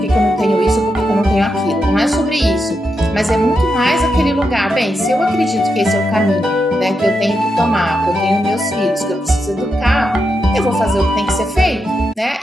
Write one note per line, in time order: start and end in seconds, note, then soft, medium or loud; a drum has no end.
0.08 0.65 D3 medium
0.08 0.35 F#4 medium
0.08 0.36 A4 medium
0.08 0.37 D5 medium
0.08 0.38 F#5 medium
0.08 0.36 F#5 loud
0.08 bombo low medium
0.37 0.84 A3 medium
0.37 0.84 D4 soft
0.37 0.85 F#4 medium
0.37 0.52 A4 medium
0.37 0.92 A4 medium
0.37 0.52 D5 medium
0.37 0.50 F#5 medium
0.37 0.91 A5 loud
0.37 0.42 B5 medium
0.52 0.66 D5 soft
0.52 0.66 F#5 medium
0.66 1.23 A2 medium
0.66 0.94 A4 medium
0.66 0.95 D5 medium
0.66 0.96 F#5 loud
0.66 bombo low medium
0.95 1.19 A3 soft
0.95 1.19 D4 soft
0.95 1.19 F#4 medium
0.95 1.10 A4 medium
0.95 1.22 A4 medium
0.95 1.10 D5 medium
0.95 1.08 F#5 medium
0.95 1.01 B5 medium
0.95 bombo rim soft
0.95 bombo low soft
1.00 1.23 A5 medium
1.09 1.23 D5 soft
1.09 1.24 F#5 medium
1.23 1.81 G2 medium
1.23 1.53 G4 medium
1.23 1.52 G4 medium
1.23 1.52 B4 medium
1.23 1.53 D5 medium
1.23 1.52 G5 medium
1.23 1.51 G5 loud
1.23 1.53 B5 medium
1.23 bombo low medium
1.53 2.00 B3 soft
1.53 2.00 D4 soft
1.53 2.00 G4 medium
1.53 1.69 G4 medium
1.53 1.68 B4 medium
1.53 1.67 D5 medium
1.53 1.68 G5 medium
1.53 1.72 G5 medium
1.53 1.66 B5 medium
1.67 1.84 E4 medium
1.67 1.81 B4 soft
1.67 1.81 D5 medium
1.67 1.86 E5 medium
1.67 1.82 B5 medium
1.81 2.39 D3 medium
1.81 2.26 D4 medium
1.81 2.11 G4 medium
1.81 2.10 B4 medium
1.81 2.11 D5 loud
1.81 2.27 D5 medium
1.81 2.10 G5 medium
1.81 2.11 B5 loud
1.81 bombo low medium
2.11 2.35 B3 medium
2.11 2.35 D4 soft
2.11 2.35 G4 medium
2.11 2.26 B4 medium
2.11 2.25 D5 medium
2.11 2.25 G5 medium
2.11 2.24 B5 medium
2.11 bombo rim soft
2.11 bombo low soft
2.25 2.40 B4 soft
2.25 2.40 D5 medium
2.25 2.40 B5 medium
2.39 2.97 A2 medium
2.39 2.68 E4 medium
2.39 2.69 A4 medium
2.39 2.69 C#5 medium
2.39 2.68 E5 medium
2.39 2.69 A5 medium
2.39 bombo low medium
2.69 3.16 A3 soft
2.69 3.16 C#4 soft
2.69 2.84 E4 medium
2.69 3.16 E4 medium
2.69 2.83 A4 medium
2.69 2.83 E5 medium
2.69 2.82 A5 medium
2.83 2.97 E4 medium
2.83 2.97 A4 medium
2.83 2.97 A5 medium
2.83 bombo low medium
2.97 3.54 E2 medium
2.97 3.27 E4 loud
2.97 3.26 A4 loud
2.97 3.27 C#5 loud
2.97 3.25 E5 loud
2.97 3.27 A5 loud
2.97 bombo low medium
3.27 3.50 A3 medium
3.27 3.50 C#4 soft
3.27 3.42 E4 medium
3.27 3.51 E4 medium
3.27 3.40 A4 medium
3.27 3.58 A4 medium
3.27 3.41 E5 medium
3.27 3.58 A5 loud
3.27 3.40 A5 medium
3.27 bombo rim soft
3.27 bombo low soft
3.41 3.55 E4 soft
3.41 3.56 A4 soft
3.41 3.56 A5 medium
3.56 4.12 B2 medium
3.56 3.84 B4 medium
3.56 4.42 B4 medium
3.56 3.84 D5 medium
3.56 3.85 F#5 medium
3.56 4.42 B5 loud
3.56 bombo low medium
3.85 4.31 B3 medium
3.85 4.31 D4 soft
3.85 4.31 F#4 medium
3.85 3.99 B4 medium
3.85 3.99 D5 medium
3.85 3.97 F#5 medium
3.99 4.12 D5 soft
3.99 4.13 F#5 medium
3.99 bombo low medium
4.13 4.69 F#2 medium
4.13 4.42 B4 medium
4.13 4.42 D5 medium
4.13 4.42 F#5 loud
4.13 bombo low medium
4.42 4.65 B3 medium
4.42 4.66 D4 soft
4.42 4.66 F#4 medium
4.42 4.57 B4 medium
4.42 4.56 D5 medium
4.42 4.55 F#5 medium
4.42 bombo rim soft
4.42 bombo low medium
4.56 4.69 D5 medium
4.56 4.70 F#5 medium
4.70 5.27 D3 medium
4.70 4.97 A4 medium
4.70 4.98 D5 medium
4.70 4.76 E5 medium
4.70 4.98 F#5 medium
4.98 5.46 A3 medium
4.98 5.46 D4 soft
4.98 5.46 F#4 medium
4.98 5.13 A4 medium
4.98 5.12 D5 medium
4.98 5.52 F#5 medium
4.98 5.53 F#5 medium
4.98 5.11 F#5 medium
5.12 5.26 D5 soft
5.12 5.27 F#5 medium
5.27 5.84 A2 medium
5.27 5.54 A4 medium
5.27 5.55 D5 loud
5.27 5.55 F#5 medium
5.55 5.80 A3 medium
5.55 5.80 D4 medium
5.55 5.80 F#4 medium
5.55 5.70 A4 medium
5.55 5.69 D5 medium
5.55 5.83 F#5 medium
5.55 5.83 F#5 loud
5.55 5.69 F#5 medium
5.70 5.84 D5 soft
5.70 5.84 F#5 soft
5.84 6.41 G2 medium
5.84 6.14 G4 medium
5.84 6.12 B4 medium
5.84 6.13 D5 medium
5.84 6.11 E5 medium
5.84 6.12 E5 loud
5.84 6.12 G5 medium
5.84 6.13 B5 medium
6.13 6.60 B3 medium
6.13 6.60 D4 medium
6.13 6.60 G4 medium
6.13 6.28 B4 medium
6.13 6.28 D5 medium
6.13 6.29 E5 medium
6.13 6.30 E5 loud
6.13 6.28 G5 medium
6.13 6.27 B5 medium
6.28 6.42 B4 soft
6.28 6.41 D5 medium
6.28 6.42 D5 soft
6.28 6.43 B5 medium
6.42 6.98 D3 medium
6.42 6.71 G4 medium
6.42 6.82 B4 medium
6.42 6.70 B4 medium
6.42 6.71 D5 medium
6.42 6.70 G5 loud
6.42 6.71 B5 loud
6.71 6.94 B3 medium
6.71 6.94 D4 soft
6.71 6.94 G4 medium
6.71 6.86 B4 medium
6.71 6.85 D5 medium
6.71 6.85 G5 medium
6.71 6.84 B5 medium
6.86 6.98 B4 soft
6.86 6.99 D5 soft
6.86 6.99 B5 medium
6.98 7.56 A2 medium
6.98 7.27 E4 medium
6.98 7.27 A4 loud
6.98 7.28 C#5 medium
6.98 7.26 E5 medium
6.98 7.27 E5 loud
6.98 7.28 A5 medium
7.27 7.74 C#4 medium
7.27 7.42 E4 medium
7.27 7.74 E4 medium
7.27 7.41 A4 medium
7.27 7.74 A4 medium
7.27 7.42 E5 medium
7.27 7.81 A5 loud
7.27 7.40 A5 medium
7.27 7.82 A5 loud
7.41 7.56 E4 soft
7.41 7.56 A4 medium
7.41 7.56 A5 medium
7.57 8.13 E2 medium
7.57 7.85 E4 loud
7.57 7.86 A4 medium
7.57 7.85 C#5 medium
7.57 7.85 E5 medium
7.57 7.86 A5 loud
7.85 8.08 C#4 medium
7.85 8.09 E4 soft
7.85 8.00 E4 medium
7.85 8.09 A4 medium
7.85 8.00 A4 medium
7.85 8.00 E5 medium
7.85 8.15 A5 loud
7.85 8.15 A5 medium
7.85 7.99 A5 medium
8.00 8.15 E4 soft
8.00 8.15 A4 soft
8.00 8.14 A5 medium
8.13 8.69 G2 medium
8.13 8.43 G4 medium
8.13 8.43 B4 medium
8.13 8.43 D5 medium
8.13 8.42 G5 medium
8.13 8.21 A5 loud
8.13 8.43 B5 medium
8.20 8.43 G5 loud
8.43 8.89 B3 medium
8.43 8.89 D4 soft
8.43 8.89 G4 medium
8.43 8.58 B4 medium
8.43 8.57 D5 medium
8.43 8.56 G5 medium
8.43 8.57 G5 medium
8.43 8.56 B5 medium
8.58 8.71 B4 soft
8.58 8.71 D5 soft
8.58 8.71 E5 medium
8.58 8.71 B5 medium
8.71 9.27 D3 medium
8.71 9.00 G4 medium
8.71 8.99 B4 medium
8.71 9.11 D5 medium
8.71 9.12 D5 medium
8.71 8.99 D5 medium
8.71 8.98 G5 medium
8.71 9.00 B5 medium
9.00 9.23 B3 soft
9.00 9.23 D4 soft
9.00 9.23 G4 medium
9.00 9.14 B4 medium
9.00 9.14 D5 medium
9.00 9.14 G5 medium
9.00 9.12 B5 medium
9.14 9.29 B4 soft
9.14 9.27 D5 soft
9.14 9.28 B5 soft
9.28 9.84 D3 medium
9.28 9.56 A4 medium
9.28 9.56 D5 medium
9.28 9.57 F#5 medium
9.28 bombo low medium
9.57 10.02 A3 medium
9.57 10.02 D4 soft
9.57 10.03 F#4 medium
9.57 9.71 A4 medium
9.57 9.71 D5 medium
9.57 9.70 F#5 medium
9.71 9.84 D5 soft
9.71 9.85 F#5 medium
9.71 bombo low medium
9.85 10.40 A2 medium
9.85 10.12 A4 medium
9.85 10.13 D5 medium
9.85 10.13 F#5 medium
9.85 10.17 F#5 medium
9.85 9.92 G5 medium
9.85 bombo low medium
9.91 10.17 F#5 medium
10.13 10.36 A3 medium
10.13 10.36 D4 soft
10.13 10.37 F#4 medium
10.13 10.28 A4 medium
10.13 10.28 D5 medium
10.13 10.27 F#5 medium
10.13 10.71 G5 medium
10.13 10.20 A5 medium
10.13 bombo rim medium
10.13 bombo low medium
10.19 10.72 G5 medium
10.28 10.42 D5 soft
10.28 10.42 F#5 medium
10.42 10.98 G2 medium
10.42 10.71 G4 medium
10.42 10.69 B4 medium
10.42 10.70 D5 medium
10.42 10.69 G5 medium
10.42 10.70 B5 medium
10.42 bombo low medium
10.70 11.16 B3 medium
10.70 11.17 D4 soft
10.70 11.17 G4 medium
10.70 10.85 B4 medium
10.70 10.84 D5 medium
10.70 10.85 G5 medium
10.70 10.87 A5 medium
10.70 10.88 A5 medium
10.70 10.84 B5 medium
10.85 10.98 B4 soft
10.85 10.98 D5 medium
10.85 10.99 B5 medium
10.85 11.00 B5 medium
10.85 bombo low medium
10.98 11.55 D3 medium
10.98 11.27 G4 loud
10.98 11.26 B4 medium
10.98 11.26 D5 medium
10.98 11.25 G5 medium
10.98 11.26 B5 loud
10.98 11.40 B5 medium
10.98 11.06 C#6 medium
10.98 bombo low medium
11.05 11.40 B5 loud
11.27 11.51 B3 medium
11.27 11.51 D4 soft
11.27 11.51 G4 medium
11.27 11.41 B4 medium
11.27 11.41 D5 medium
11.27 11.41 G5 medium
11.27 11.40 B5 medium
11.27 bombo rim medium
11.27 bombo low medium
11.41 11.55 B4 soft
11.41 11.56 D5 soft
11.41 11.56 B5 medium
11.55 12.12 A2 medium
11.55 11.83 E4 medium
11.55 11.83 A4 medium
11.55 11.84 C#5 medium
11.55 11.82 E5 medium
11.55 11.64 F#5 medium
11.55 11.65 F#5 loud
11.55 11.84 A5 medium
11.55 bombo low medium
11.83 12.14 A3 medium
11.83 12.14 C#4 medium
11.83 11.98 E4 medium
11.83 12.14 E4 medium
11.83 11.97 A4 medium
11.83 11.98 E5 medium
11.83 11.96 A5 medium
11.83 12.14 A5 medium
11.83 12.14 A5 loud
11.97 12.12 E4 soft
11.97 12.12 A4 soft
11.97 12.12 A5 medium
11.97 bombo low medium